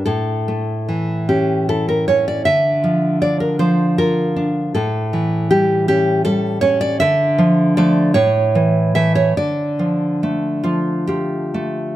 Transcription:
\new Staff \with { instrumentName = "Nylon-string guitar" } { \time 6/8 \key d \minor \tempo 4. = 52 << { a'4. g'8 a'16 bes'16 cis''16 d''16 | e''4 d''16 bes'16 c''8 bes'4 | a'4 g'8 g'8 a'8 cis''16 d''16 | e''4 d''8 cis''4 e''16 cis''16 |
d''4. f'8 g'4 | } \\ { a,8 a8 e8 cis'8 e'8 cis'8 | d8 f8 d'8 f8 f'8 d'8 | a,8 e8 g8 cis'8 g8 cis'8 | d8 f8 <f a>8 a,8 e8 <e a>8 |
d8 f8 a8 f8 f'8 a8 | } >> }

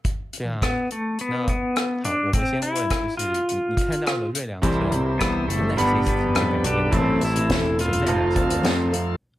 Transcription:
<<
  \new Staff \with { instrumentName = "Tonewheel organ" } { \time 4/4 \key c \major \tempo 4 = 104 r1 | r1 | <c' e' g'>2 <b d' g'>2 | <c' e' a'>2 <c' f' a'>2 | }
  \new Staff \with { instrumentName = "Steel-string acoustic guitar" } { \time 4/4 \key c \major r1 | r1 | <c e g c' e' c''>8 <g c' e' c''>8 <c e g c' e' c''>8 <g c' e' c''>8 <g d' g' b'>8 <d' g' b'>8 <g d' g' b'>8 <d' g' b'>8 | <a, e a c' e' a'>8 <a c' e' a'>8 <a, e a c' e' a'>8 <a c' e' a'>8 <a c' f' a'>8 <c' f' a'>8 <f a c' f' a'>8 <c' f' a'>8 | }
  \new Staff \with { instrumentName = "Clean electric guitar" } { \time 4/4 \key c \major r1 | r1 | <c e g c' e' c''>2 <g b d' b'>2 | <a, e a c' e' a'>2 <f a c' f' a'>2 | }
  \new Staff \with { instrumentName = "Pedal steel guitar" } { \time 4/4 \key c \major r4 b8 a8 b8 b4 d'8 | c'8 e'4 f'2 r8 | r4 b8 a8 b8 b4 d'8 | c'8 e'4 f'2 r8 | }
  \new Staff \with { instrumentName = "Picked electric bass" } { \clef bass \time 4/4 \key c \major r1 | r1 | c,8 c,8 c,8 fis,,8 g,,4 f,8 b,,8 | a,,8 a,,8 e,,4 f,,8 d,8 f,4 | }
  \new DrumStaff \with { instrumentName = "Drums" } \drummode { \time 4/4 <hh bd>8 hh8 <hh bd ss>8 hh8 hh8 <hh bd>8 <hh ss>8 hh8 | <hh bd>8 hh16 hh16 <hh bd ss>8 hh16 hh16 hh8 <hh bd>16 hh16 <hh ss>8 hh8 | <hh bd>8 hh8 <hh bd ss>8 hh8 hh8 <hh bd>8 <hh ss>8 hh8 | <hh bd>8 hh16 hh16 <hh bd sn>8 hh16 hh16 hh8 <hh bd>16 hh16 <hh sn>8 hh8 | }
>>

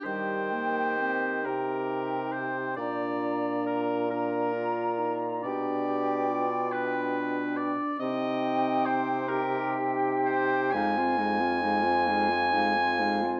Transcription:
<<
  \new Staff \with { instrumentName = "Flute" } { \time 6/8 \key ees \major \tempo 4. = 45 g''4. g''4. | bes''4. bes''4. | g''2~ g''8. r16 | g''4. g''4. |
f''16 aes''16 f''16 aes''16 f''16 aes''16 f''16 aes''16 f''16 aes''16 f''16 aes''16 | }
  \new Staff \with { instrumentName = "Oboe" } { \time 6/8 \key ees \major c''4. bes'4 c''8 | d''4 bes'8 bes'4 r8 | d''4. b'4 d''8 | ees''4 c''8 bes'8 r8 c''8 |
aes''2. | }
  \new Staff \with { instrumentName = "Clarinet" } { \time 6/8 \key ees \major g'2. | f'4. f'4. | g'8 g'8 f'4.~ f'16 r16 | ees'4. g'4. |
ees'16 f'16 ees'16 f'16 ees'16 f'16 ees'16 f'16 ees'16 f'16 ees'16 f'16 | }
  \new Staff \with { instrumentName = "French horn" } { \time 6/8 \key ees \major g8 bes8 c'8 ees'4. | d'4. d'8 f'8 ees'8 | d'4~ d'16 r16 d'4. | c'4. ees'4. |
aes16 c'16 aes16 c'16 aes16 c'16 aes16 c'16 aes16 c'16 aes16 c'16 | }
  \new Staff \with { instrumentName = "Bassoon" } { \clef bass \time 6/8 \key ees \major ees4. c4. | bes,2. | b,2~ b,8 r8 | c2. |
f,2. | }
>>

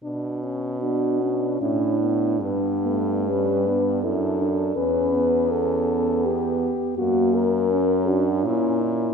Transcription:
<<
  \new Staff \with { instrumentName = "French horn" } { \time 3/4 \key b \minor \tempo 4 = 81 r4 fis'4 e'4 | d'4 b'4 a'4 | b'4 a'4 g'4 | fis'8 ais'4 fis'8 e'8 r8 | }
  \new Staff \with { instrumentName = "French horn" } { \time 3/4 \key b \minor r4 d'8 cis'8 d'4 | b8 a8 g8 b8 e'8 d'8 | cis'8 b2~ b8 | ais8 r8 cis'8 d'8 cis'4 | }
  \new Staff \with { instrumentName = "French horn" } { \time 3/4 \key b \minor d'8 cis'8 b8 d'8 cis'8 b8 | b4 cis'8 d'8 d'4 | cis'4 cis'4 b8 r8 | ais4 cis'4 cis'8 e'8 | }
  \new Staff \with { instrumentName = "French horn" } { \clef bass \time 3/4 \key b \minor b,2 a,4 | g,2 fis,4 | e,2~ e,8 r8 | fis,2 ais,4 | }
>>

